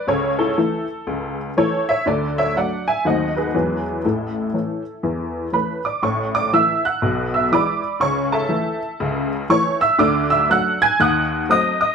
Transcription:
X:1
M:4/4
L:1/8
Q:"Swing" 1/4=121
K:A
V:1 name="Honky-tonk piano"
[Ac] [EA]4 z [Ac] [ce] | [Ad] [ce] [df] [eg] [^df] [GB]3 | [EA]6 [Bb] [dd'] | [cc'] [dd'] [ee'] [ff']2 [ee'] [dbd']2 |
[cc'] [Aea]4 z [cc'] [ee'] | [dd'] [ee'] [ff'] [gg'] [f^d'f']2 [^dd'] [dd'] |]
V:2 name="Honky-tonk piano" clef=bass
[C,,C,]2 [E,A,E]2 [C,,C,]2 [E,A,E]2 | [D,,D,]2 [F,A,D]2 [^D,,^D,F,A,^B,]2 [E,,E,F,G,C]2 | [A,,,A,,]2 [E,A,C]2 [E,,E,]2 [E,A,C]2 | [A,,,A,,]2 [E,A,E]2 [B,,,B,,]2 [E,G,E]2 |
[C,,C,]2 [E,A,E]2 [C,,C,]2 [E,A,E]2 | [D,,D,]2 [F,A,D]2 [^D,,^D,]2 [F,A,^B,]2 |]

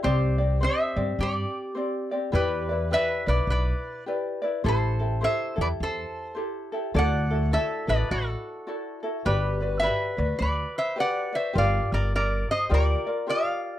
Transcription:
X:1
M:4/4
L:1/8
Q:"Swing" 1/4=104
K:G
V:1 name="Resonator guitar played with a steel bar"
[Gc]2 [ce]2 [Gd]3 z | [GB]2 [Be] [Bd] [Bd]2 z2 | [Ac]2 [ce] [Bd] [Ac]2 z2 | [df]2 [Ae] [Bd] [FA]3 z |
[GB]2 [Be]2 [Bd] [ce] [df] [ce] | [K:Gm] [df] [Bd] [Bd] [ce] [Bd]2 [df]2 |]
V:2 name="Ukulele"
[CGcd] [CGd] [CGcd] [CGd]3 [CGcd] [CGd] | [EGBd] [EBd] [EGBd] [EBd]3 [EGBd] [EBd] | [EGAc] [EGA] [EGAc] [EGA]3 [EGAc] [EGA] | [EFAd] [EFA] [EFAd] [EFA]3 [EFAd] [EFA] |
[FGBd] [FBd] [FGBd] [FBd]3 [FGBd] [FBd] | [K:Gm] [FGBd]4 [FGBd] [FBd] [FGBd]2 |]
V:3 name="Upright bass" clef=bass
C,,3 G,, G,, z3 | E,,3 B,,, B,,, z3 | A,,,3 E,, E,, z3 | D,,3 A,,, A,,, z3 |
G,,,3 D,, D,, z3 | [K:Gm] G,,, G,,,3 D,, z3 |]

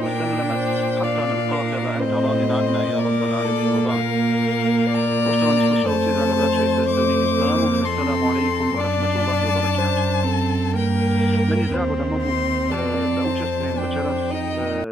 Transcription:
X:1
M:3/4
L:1/8
Q:1/4=62
K:Bb
V:1 name="Violin"
g2 f2 e2 | d2 f2 b2 | a2 d'2 c'2 | a4 g2 |
z c' a2 g2 |]
V:2 name="Violin"
B c d B c c | B A B2 d2 | c4 A2 | d2 c A B2 |
c2 d c c e |]
V:3 name="Viola"
D2 D2 C2 | B,6 | A,2 A, B, C2 | D2 D C B,2 |
C4 D E |]
V:4 name="Cello" clef=bass
B,,4 A,,2 | B,,6 | F,,6 | ^F,,4 G,,2 |
E,,2 F,,4 |]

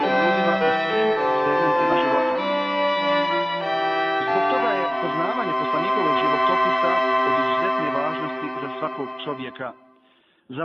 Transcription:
X:1
M:4/4
L:1/16
Q:1/4=45
K:C
V:1 name="Violin"
g2 g2 a4 b4 g2 a b | c'16 |]
V:2 name="Violin"
e4 c4 d4 e2 f2 | e16 |]
V:3 name="Viola"
c2 B A G2 F E D2 D F G4 | G16 |]
V:4 name="Cello" clef=bass
G,2 E,2 D,2 C,2 G,2 F,2 E,2 D,2 | C,16 |]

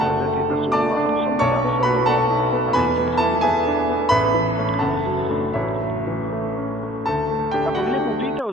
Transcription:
X:1
M:6/8
L:1/8
Q:3/8=87
K:D
V:1 name="Grand piano"
[Afa]3 [dad']3 | [cac']2 [Bb] [Afa]3 | [B^gb]2 [Aa] [^Geg]3 | [Beb]3 [Afa]3 |
[Ece]4- [Ece] z | [Aa]2 [Gg] [Ff]3 |]
V:2 name="Grand piano"
F,,, A, D A, D A, | B,,, B, F B, ^D B, | E,, B, E B, D B, | A,,, E, [A,C] F,,, F, [A,D] |
A,,, A, E, A, C A, | D,, A, D A, D A, |]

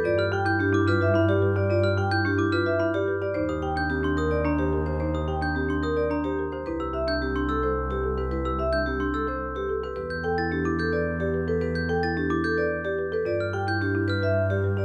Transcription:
X:1
M:3/4
L:1/16
Q:1/4=109
K:C
V:1 name="Glockenspiel"
z f' z g' z d' f' z b z3 | z f' z g' z d' f' z b z3 | z _e' z g' z c' e' z _b z3 | z _e' z g' z c' e' z _b z3 |
z e' z g' z c' e' z4 z | z e' z g' z c' e' z4 z | z g' z a' z d' g' z4 z | z g' z a' z d' g' z4 z |
z f' z g' z2 f' z4 z |]
V:2 name="Vibraphone"
d z g z G z B e z G z d | d z g z G z B e z G z d | c z g z G z _B d z G z c | c z g z G z _B d z G z c |
B z e z G z A c z G z B | B z e z G z A c z G z B | B z g z G z A d z G z B | B z g z G z A d z G z B |
d z g z G z B e z G z d |]
V:3 name="Marimba"
F G G E D E F B E d B G | F G G E D E F B E d B G | _E G G D C D z _B D c B G | _E G G D C D z _B D c B G |
E G G D C D z A z B A G | E G G D C D z A z B A G | G z A E D E z B z d B A | G z A E D E z B z d B A |
F z G E D E z B z d B G |]
V:4 name="Double bass" clef=bass
G,,12- | G,,12 | _E,,12- | _E,,12 |
C,,12- | C,,12 | E,,12- | E,,12 |
G,,12 |]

